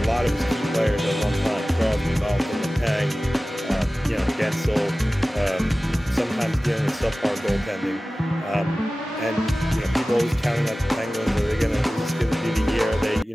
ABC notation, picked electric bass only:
X:1
M:4/4
L:1/16
Q:1/4=127
K:Em
V:1 name="Picked electric bass" clef=bass
z2 D z2 E, E, z E, E, A, z4 A, | z E, E, z2 A, E, z D, D, z4 z G, | z2 D z2 E, E, z E, E, A, z4 A, | z E, E, z2 A, E, z D, D, z4 z G, |
z2 D z2 E, E, z E, E, A, z4 A, | z E, E, z2 A, E, z D, D, z4 z G, | z2 D z2 E, E, z E, E, A, z4 A, |]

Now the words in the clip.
lot of his key players at one time: Crosby, Malkin, Letang, uh, you know, Guentzel. Um, sometimes dealing with subpar goaltending, um, and you know, people always counting out the Penguins. Are they gonna? Is this to be the year they you